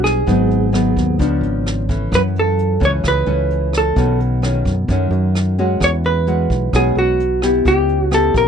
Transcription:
0.00 0.22 B1 medium
0.00 0.25 B2 medium
0.00 0.25 G3 medium
0.00 0.25 D4 medium
0.00 0.25 F#4 medium
0.04 1.39 G#4 medium
0.04 cross-stick medium
0.04 closed hi-hat soft
0.26 0.93 G#1 medium
0.26 1.17 G#2 medium
0.26 0.69 F#3 medium
0.26 0.70 B3 medium
0.26 0.70 D#4 medium
0.26 kick medium
0.26 closed hi-hat soft
0.51 closed hi-hat soft
0.72 1.15 F#3 medium
0.72 1.15 B3 medium
0.72 1.16 D#4 medium
0.72 cross-stick medium
0.72 closed hi-hat soft
0.96 1.18 D#2 medium
0.96 kick medium
0.96 closed hi-hat soft
1.19 1.40 C#2 medium
1.19 2.09 C#3 medium
1.19 1.85 F3 medium
1.19 1.85 B3 medium
1.19 1.85 D4 medium
1.19 kick medium
1.19 closed hi-hat soft
1.41 2.07 G#1 medium
1.41 closed hi-hat soft
1.66 cross-stick medium
1.66 closed hi-hat soft
1.89 2.77 E3 medium
1.89 2.78 A3 medium
1.89 2.78 C#4 medium
1.89 kick medium
1.89 closed hi-hat soft
2.12 2.77 F#2 medium
2.12 3.02 F#2 medium
2.12 2.21 B4 medium
2.12 kick medium
2.12 cross-stick medium
2.12 closed hi-hat soft
2.36 2.85 A4 medium
2.36 closed hi-hat soft
2.59 closed hi-hat soft
2.80 3.03 C#2 medium
2.80 3.23 E3 medium
2.80 3.23 A3 medium
2.80 3.24 C#4 medium
2.80 kick medium
2.80 closed hi-hat soft
2.85 2.91 C#5 medium
3.03 3.25 C#2 medium
3.03 3.94 C#3 medium
3.03 kick medium
3.03 cross-stick medium
3.03 closed hi-hat soft
3.08 3.77 B4 medium
3.26 3.92 C#2 medium
3.26 3.94 E3 medium
3.26 3.94 A3 medium
3.26 3.94 C#4 medium
3.26 closed hi-hat soft
3.50 closed hi-hat soft
3.73 cross-stick medium
3.73 closed hi-hat soft
3.78 4.19 A4 medium
3.96 4.62 B1 medium
3.96 4.86 B2 medium
3.96 4.39 D#3 medium
3.96 4.39 A3 medium
3.96 4.39 C#4 medium
3.96 kick medium
3.96 closed hi-hat soft
4.20 closed hi-hat soft
4.42 4.72 D#3 medium
4.42 4.72 A3 medium
4.42 4.73 C#4 medium
4.42 cross-stick medium
4.42 closed hi-hat soft
4.65 4.87 F#2 medium
4.65 kick medium
4.65 closed hi-hat soft
4.88 5.10 F#2 medium
4.88 5.79 F#2 medium
4.88 5.54 D#3 medium
4.88 5.55 A3 medium
4.88 5.55 C#4 medium
4.88 kick medium
4.88 closed hi-hat soft
5.11 5.76 F#2 medium
5.11 closed hi-hat soft
5.35 cross-stick medium
5.35 closed hi-hat soft
5.58 6.26 G#3 medium
5.58 6.26 C#4 medium
5.58 6.27 F#4 medium
5.58 closed hi-hat soft
5.80 6.46 E2 medium
5.80 6.71 E3 medium
5.80 5.90 C#5 loud
5.80 kick medium
5.80 cross-stick medium
5.80 closed hi-hat soft
6.04 6.76 B4 medium
6.04 closed hi-hat soft
6.27 6.69 G#3 medium
6.27 6.70 C#4 medium
6.27 6.70 F#4 medium
6.27 closed hi-hat soft
6.50 6.72 B1 medium
6.50 kick medium
6.50 closed hi-hat soft
6.73 6.95 B1 medium
6.73 7.63 B2 medium
6.73 7.19 G#3 medium
6.73 7.19 C#4 medium
6.73 7.20 F#4 medium
6.73 6.98 G#4 medium
6.73 kick medium
6.73 cross-stick medium
6.73 closed hi-hat soft
6.95 7.61 B1 medium
6.95 7.40 F#4 medium
6.95 closed hi-hat soft
7.20 closed hi-hat soft
7.42 8.08 B3 medium
7.42 8.08 E4 medium
7.42 8.08 G4 medium
7.42 cross-stick medium
7.42 closed hi-hat soft
7.65 8.31 C#2 medium
7.65 8.48 C#3 medium
7.65 8.03 G4 medium
7.65 kick medium
7.65 closed hi-hat soft
7.89 closed hi-hat soft
8.03 8.14 F#4 medium
8.11 8.42 B3 medium
8.11 8.42 E4 medium
8.11 8.43 G4 medium
8.11 8.37 A4 medium
8.11 cross-stick medium
8.11 closed hi-hat soft
8.34 8.48 A#1 medium
8.34 8.48 A#4 medium
8.34 kick medium
8.34 closed hi-hat soft

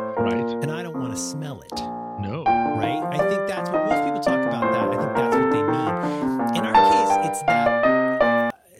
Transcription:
0.00 0.13 C5 medium
0.17 0.71 A#2 soft
0.17 0.79 A#3 soft
0.17 0.78 F4 soft
0.17 2.08 A#4 medium
0.94 1.47 F2 soft
1.72 2.24 A#1 soft
2.46 2.64 A#2 soft
2.46 4.60 F4 soft
2.46 2.83 G5 medium
2.65 2.83 D3 soft
2.83 3.01 D#3 soft
2.83 3.20 F5 medium
3.02 3.19 F3 soft
3.19 3.46 G3 soft
3.19 3.74 D5 medium
3.57 3.74 F3 soft
3.74 3.91 D#3 soft
3.74 3.92 D#5 medium
3.91 4.17 D3 soft
3.91 4.23 F5 medium
4.26 4.44 C3 medium
4.26 4.48 D5 medium
4.46 4.63 A#2 soft
4.62 4.80 A2 medium
4.62 6.01 F4 soft
4.62 5.16 C5 medium
4.81 4.98 G2 medium
4.98 5.15 A2 medium
5.15 5.33 A#2 soft
5.15 5.34 A#4 medium
5.32 5.50 C3 medium
5.32 5.97 A4 medium
5.51 5.68 D3 medium
5.68 5.86 D#3 medium
5.87 6.04 F3 medium
6.03 6.21 D3 medium
6.21 6.39 C3 medium
6.39 6.57 A#2 medium
6.57 6.75 A2 medium
6.75 7.27 G2 medium
6.75 8.50 A#4 soft
6.75 7.11 A5 loud
7.10 7.47 G5 medium
7.48 7.74 A#2 medium
7.48 7.66 F5 medium
7.66 7.84 D5 medium
7.83 8.11 C3 medium
7.83 8.17 D#5 medium
8.21 8.50 A#2 medium
8.21 8.50 D5 medium

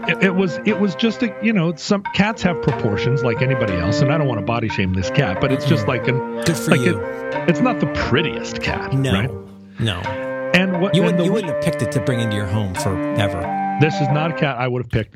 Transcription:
0.00 0.73 A#2 medium
0.00 0.38 A#4 medium
0.00 0.39 A#4 medium
0.00 high woodblock soft
0.00 low woodblock soft
0.36 0.68 C5 medium
0.36 0.70 C5 medium
0.68 2.70 C3 soft
0.68 1.72 C3 medium
0.68 1.66 C5 medium
0.68 1.67 C5 medium
0.68 high woodblock soft
2.05 high woodblock medium
2.29 2.36 C5 soft
2.34 2.68 A#2 medium
2.34 2.68 A#4 medium
2.68 3.69 A#2 medium
2.68 3.37 A#2 medium
2.68 2.77 A#4 medium
2.68 3.38 A#4 medium
2.72 2.84 G4 medium
2.72 high woodblock soft
2.72 low woodblock soft
2.83 3.36 A#4 medium
3.35 3.71 C3 medium
3.35 3.70 C5 medium
3.35 3.73 C5 loud
3.35 high woodblock soft
3.68 5.68 D3 medium
3.68 4.36 D3 medium
3.68 4.36 D5 medium
3.68 4.37 D5 loud
4.70 high woodblock medium
5.01 5.36 C3 medium
5.01 5.17 C5 medium
5.01 5.18 C5 medium
5.19 5.35 C5 medium
5.19 5.38 C5 medium
5.35 6.01 D3 medium
5.35 5.67 D5 medium
5.35 5.69 D5 medium
5.35 high woodblock soft
5.35 low woodblock soft
5.68 5.79 D5 medium
5.68 5.89 D5 medium
5.77 5.84 C5 medium
5.83 5.95 D5 medium
5.87 6.04 C5 medium
5.96 6.48 A#2 medium
5.96 6.04 C5 medium
6.03 6.35 A#4 loud
6.03 6.51 A#4 medium
6.03 high woodblock soft
6.36 6.55 D5 medium
6.49 7.00 A#2 medium
6.49 6.60 A#4 medium
6.54 7.05 A#4 medium
6.59 6.69 C5 medium
6.68 6.77 A#4 medium
6.75 6.85 C5 medium
6.83 6.95 A#4 medium
6.94 7.03 C5 medium
6.98 7.33 C3 medium
6.98 7.35 A#4 medium
7.03 7.37 C5 medium
7.32 8.03 D3 medium
7.32 9.35 D3 soft
7.32 7.80 D5 medium
7.32 high woodblock medium
7.36 8.05 D5 medium
7.80 7.83 C5 medium
7.80 7.83 D5 soft
7.80 7.86 A#5 soft
7.87 7.91 G5 soft
7.92 7.97 D5 soft
7.92 7.95 F5 soft
7.97 8.66 A#2 medium
7.97 8.03 C5 medium
8.01 8.61 A#4 medium
8.01 8.37 A#4 medium
8.01 high woodblock soft
8.01 low woodblock soft
8.36 8.72 C5 medium
8.62 10.72 G3 medium
8.62 8.72 A#4 soft
8.67 9.31 G2 medium
8.67 9.37 G4 medium
8.67 9.21 G4 medium
8.67 high woodblock soft
9.20 9.37 A#4 medium
10.04 12.08 C3 soft
10.04 10.76 C3 medium
10.04 10.50 C5 medium
10.04 10.75 C5 medium
10.04 high woodblock medium
10.52 10.58 D5 soft
10.57 10.75 C5 medium
10.73 11.42 D3 medium
10.73 11.41 D5 medium
10.73 11.42 D5 medium
10.73 high woodblock soft
10.73 low woodblock soft
11.42 12.11 D3 medium
11.42 12.13 D5 loud
11.42 11.90 D5 medium
11.42 high woodblock soft
11.92 12.08 D5 medium
12.10 12.59 C3 medium
12.10 12.56 C5 medium
12.10 12.60 C5 medium
12.75 14.46 D3 medium
12.75 13.45 D3 medium
12.75 12.84 D5 medium
12.75 13.49 D5 medium
12.75 high woodblock medium
12.82 12.91 F5 medium
12.89 13.27 D5 medium
13.25 13.44 F5 medium
13.42 14.12 G3 medium
13.42 13.95 G5 medium
13.42 high woodblock soft
13.42 low woodblock soft
13.47 14.14 G5 medium
13.93 14.10 D5 medium
14.09 14.46 C3 medium
14.09 14.46 C5 medium
14.09 high woodblock soft

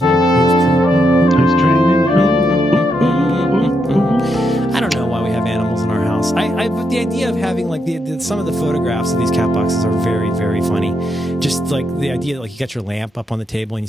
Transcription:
0.00 2.03 F2 medium
0.00 2.03 F3 medium
0.00 2.04 C4 medium
0.00 0.43 C4 medium
0.00 0.85 A4 medium
0.41 0.83 D4 medium
0.82 1.24 C4 soft
0.82 1.25 D5 medium
1.21 1.63 D4 medium
1.26 2.08 C5 medium
1.65 2.07 E4 medium
2.06 2.74 D2 soft
2.06 2.88 F3 soft
2.06 2.88 D4 soft
2.06 2.49 F4 medium
2.06 2.92 D5 medium
2.48 2.91 A3 soft
2.91 3.81 C#2 soft
2.91 3.83 F3 soft
2.91 3.36 B3 soft
2.91 3.86 B3 soft
2.91 3.67 F4 medium
3.36 3.83 C#4 soft
3.82 4.86 C2 soft
3.82 4.67 E3 soft
3.82 4.84 A#3 soft
3.82 4.69 C4 soft
3.82 4.32 G4 soft
4.34 4.59 A4 soft
4.58 4.85 G4 soft
4.84 7.79 F2 soft
4.84 7.75 A3 soft
4.84 7.65 A3 soft
4.84 5.81 C4 soft
4.84 7.64 F4 soft
5.94 6.53 D4 soft
6.51 7.09 C4 soft
7.07 7.69 A#3 soft
7.68 8.24 C4 soft
8.23 12.22 F2 soft
8.23 12.22 C3 soft
8.23 12.23 A3 soft
8.23 12.22 F4 soft

